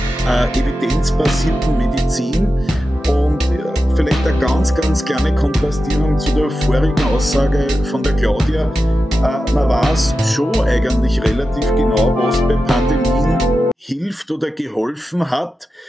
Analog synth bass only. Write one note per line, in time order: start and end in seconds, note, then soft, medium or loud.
0.00 0.11 F1 medium
0.19 0.47 F1 medium
0.55 0.69 F1 loud
0.90 1.18 F1 medium
1.26 1.54 F1 medium
1.62 1.90 F1 loud
1.97 2.11 F1 medium
2.33 2.61 F1 medium
2.69 2.97 C2 loud
3.05 3.32 C2 medium
3.40 3.54 C2 loud
3.76 4.04 C2 medium
4.12 4.40 C2 medium
4.47 4.75 C2 loud
4.83 4.97 C2 medium
5.19 5.47 C2 medium
5.55 5.83 G1 medium
5.90 6.18 G1 medium
6.26 6.40 G1 loud
6.62 6.90 G1 medium
6.97 7.25 G1 medium
7.33 7.61 G1 loud
7.69 7.83 G1 medium
8.05 8.32 G1 medium
8.40 8.68 A1 loud
8.76 9.04 A1 medium
9.12 9.26 A1 loud
9.47 9.75 A1 medium
9.83 10.11 A1 medium
10.19 10.33 A2 loud
10.55 10.82 A1 loud
10.90 11.18 A1 medium
11.26 11.54 F1 loud
11.62 11.90 F1 medium
11.97 12.11 F1 loud
12.33 12.61 F1 medium
12.69 12.97 F1 medium
13.05 13.33 F1 loud
13.40 13.54 F1 medium